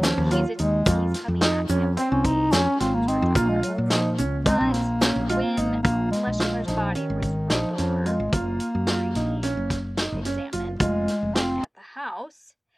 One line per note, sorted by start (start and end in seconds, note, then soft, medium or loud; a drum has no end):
0.00 0.15 D#2 medium
0.00 0.20 C#4 medium
0.00 snare loud
0.00 closed hi-hat medium
0.00 shaker medium
0.05 0.32 F3 medium
0.18 0.44 D#2 medium
0.31 0.45 F#3 medium
0.31 0.48 F4 medium
0.31 closed hi-hat medium
0.31 shaker soft
0.59 0.86 D#2 medium
0.59 1.11 G#3 medium
0.59 0.76 D#4 medium
0.59 closed hi-hat medium
0.86 1.13 F2 loud
0.86 1.19 F4 medium
0.86 kick loud
0.86 closed hi-hat medium
0.86 shaker medium
1.14 snare soft
1.14 closed hi-hat medium
1.28 1.67 F2 medium
1.41 1.58 D#4 loud
1.41 snare loud
1.41 closed hi-hat medium
1.69 1.96 F2 medium
1.69 1.86 C#4 medium
1.69 closed hi-hat medium
1.69 shaker soft
1.97 2.30 C4 medium
1.97 2.11 C4 loud
1.97 closed hi-hat medium
2.11 2.51 C2 medium
2.11 2.27 C#4 medium
2.24 2.53 D#4 loud
2.24 kick medium
2.24 closed hi-hat medium
2.52 2.66 F2 medium
2.52 2.79 C#4 loud
2.52 2.69 C#4 medium
2.52 snare loud
2.52 closed hi-hat medium
2.52 shaker soft
2.80 3.20 G#1 medium
2.80 2.96 C4 medium
2.80 2.97 F4 medium
2.80 snare soft
2.80 closed hi-hat medium
2.80 shaker soft
2.94 3.09 A#3 medium
3.08 3.36 C4 medium
3.08 3.24 D#4 medium
3.08 closed hi-hat medium
3.22 3.35 F2 loud
3.35 3.62 A#1 medium
3.35 3.50 A#3 loud
3.35 3.68 F4 loud
3.35 kick loud
3.35 closed hi-hat medium
3.35 shaker soft
3.49 3.62 G#3 medium
3.62 3.89 F#3 medium
3.62 closed hi-hat medium
3.78 4.21 A#2 medium
3.90 4.17 F3 medium
3.90 4.07 D#4 medium
3.90 snare loud
3.90 closed hi-hat medium
4.18 4.58 C#2 medium
4.18 4.35 C#4 medium
4.18 closed hi-hat medium
4.18 shaker soft
4.45 4.60 G#3 loud
4.45 4.79 C4 medium
4.45 kick loud
4.45 closed hi-hat medium
4.59 5.12 A#1 medium
4.59 4.73 C4 medium
4.72 5.28 A#3 medium
4.72 snare soft
4.72 closed hi-hat medium
5.01 5.18 C#4 medium
5.01 snare loud
5.01 closed hi-hat medium
5.01 shaker medium
5.16 5.42 A#1 medium
5.29 5.45 G#3 medium
5.29 5.46 F4 medium
5.29 closed hi-hat medium
5.43 5.82 A#3 medium
5.57 5.83 G#1 medium
5.57 5.73 D#4 medium
5.57 closed hi-hat medium
5.83 6.11 A#1 loud
5.83 6.09 A#3 medium
5.83 6.17 F4 medium
5.83 kick loud
5.83 closed hi-hat medium
6.12 6.63 G#3 medium
6.12 snare soft
6.12 closed hi-hat medium
6.27 6.65 A#1 medium
6.40 6.56 F4 medium
6.40 snare medium
6.40 closed hi-hat medium
6.66 6.94 A#1 medium
6.66 6.97 F3 medium
6.66 6.84 D#4 medium
6.66 snare soft
6.66 closed hi-hat medium
6.95 7.53 D#3 medium
6.95 7.28 C#4 medium
6.95 closed hi-hat medium
7.10 7.48 G#1 medium
7.22 kick medium
7.22 closed hi-hat soft
7.50 7.64 A#1 medium
7.50 7.78 F3 medium
7.50 7.66 D#4 medium
7.50 snare medium
7.50 closed hi-hat medium
7.78 8.17 F2 medium
7.78 8.07 F3 medium
7.78 7.94 C#4 medium
7.78 snare soft
7.78 closed hi-hat medium
8.06 8.35 G#3 medium
8.06 8.22 F4 medium
8.06 closed hi-hat soft
8.20 8.32 G#1 medium
8.33 8.59 F#1 medium
8.33 9.98 A#3 medium
8.33 8.66 F4 medium
8.33 kick medium
8.33 closed hi-hat medium
8.60 closed hi-hat medium
8.75 9.17 F#2 medium
8.87 9.04 F4 medium
8.87 snare medium
8.87 closed hi-hat medium
9.15 9.55 A#1 medium
9.15 9.32 D#4 medium
9.15 snare soft
9.15 closed hi-hat medium
9.43 9.76 C#4 medium
9.43 snare soft
9.43 closed hi-hat medium
9.57 10.09 F#1 medium
9.70 kick medium
9.70 snare soft
9.70 closed hi-hat medium
9.97 10.15 D#4 medium
9.97 snare medium
9.97 closed hi-hat medium
10.12 10.38 F#1 medium
10.25 10.42 C#4 medium
10.25 snare soft
10.25 closed hi-hat medium
10.52 10.79 F#1 medium
10.52 10.69 F4 medium
10.52 closed hi-hat medium
10.79 11.06 F1 loud
10.79 11.36 G#3 loud
10.79 11.13 F4 medium
10.79 kick loud
10.79 closed hi-hat medium
11.08 snare soft
11.08 closed hi-hat medium
11.23 11.61 F1 medium
11.34 11.65 C4 medium
11.34 11.52 F4 medium
11.34 snare loud
11.34 closed hi-hat medium